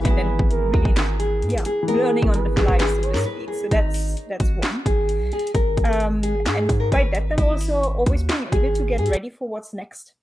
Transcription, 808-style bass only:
\new Staff \with { instrumentName = "808-style bass" } { \clef bass \time 4/4 \key e \lydian \tempo 4 = 131 gis,,8. gis,,8. dis,16 gis,,4~ gis,,16 gis,16 gis,,16 r8 | r8. gis,,8. gis,,16 gis,,4 gis,16 r4 | gis,,4 r8 gis,,8 r8 gis,,8. b,,16 r8 | gis,,8 gis,,4. gis,8 gis,8 gis,,4 |
gis,,4. dis,8 r8 gis,,4 gis,16 gis,,16 | }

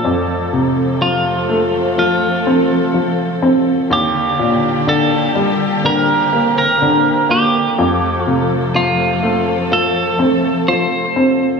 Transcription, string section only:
\new Staff \with { instrumentName = "String section" } { \time 4/4 \key f \mixolydian \tempo 4 = 62 << { <f a a'>1 | <d bes g'>1 | <f a a'>1 | } \\ { c'1 | d'2 c'2 | c'1 | } >> }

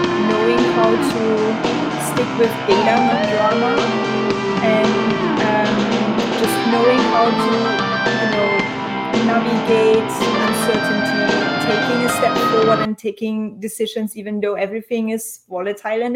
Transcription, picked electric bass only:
\new Staff \with { instrumentName = "Picked electric bass" } { \clef bass \time 4/4 \key c \mixolydian \tempo 4 = 112 f,,8 f,,8 f,,8 a,,8 f,,8 f,,8 f,,8 d,8 | c,8 c,8 c,8 e,8 c,8 c,8 c,8 c,8 | c,8 c,8 c,8 e,8 c,8 c,8 c,8 c,8 | c,8 c,8 c,8 e,8 c,8 c,8 c,8 c,8 |
c,8 c,8 c,8 e,8 c,8 c,8 c,8 e,8 | f,,8 f,,8 f,,8 a,,8 f,,8 f,,8 f,,8 d,8 | }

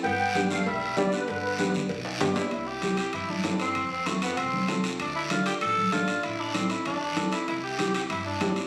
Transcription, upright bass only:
\new Staff \with { instrumentName = "Upright bass" } { \clef bass \time 4/4 \key c \major \tempo 4 = 193 g,,2 b,,4 d,4 | g,,2 b,,4 g,4 | c,2 g,4 g,4 | f,2 c,4 c,4 |
d,2 a,,4 a,,4 | a,,2 e,4 e,4 | c,2 g,4 g,4 | }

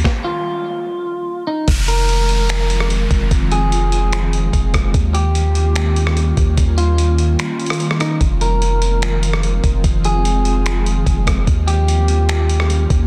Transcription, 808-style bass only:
\new Staff \with { instrumentName = "808-style bass" } { \clef bass \time 4/4 \key f \minor \tempo 4 = 147 r1 | f,,2.~ f,,8 f,,8 | f,,2. f,,8 f,,8 | ees,2.~ ees,8 ees,8 |
ees,2 r2 | f,,2.~ f,,8 f,,8 | f,,2. f,,8 f,,8 | ees,2.~ ees,8 ees,8 | }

